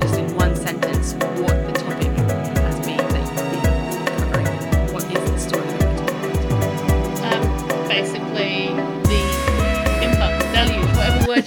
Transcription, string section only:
Already playing: D3 G3 B3 D4
0.40 C#3 G#3 B3 E4
2.56 A#5
4.72 D3 G3 B3 B4
9.04 C#3 E3 G#3 B3 E4

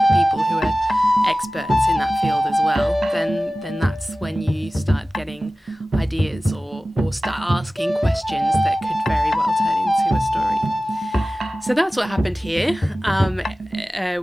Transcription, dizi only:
Already playing: G5
0.37 A5
0.63 A5
0.91 B5
1.70 A5
1.97 G5
2.51 G5
2.77 D5
7.77 D5
8.04 E5
8.22 A5
8.30 G5
8.82 A5
9.08 A5
9.35 B5
9.48 A5
9.87 G5
10.13 A5

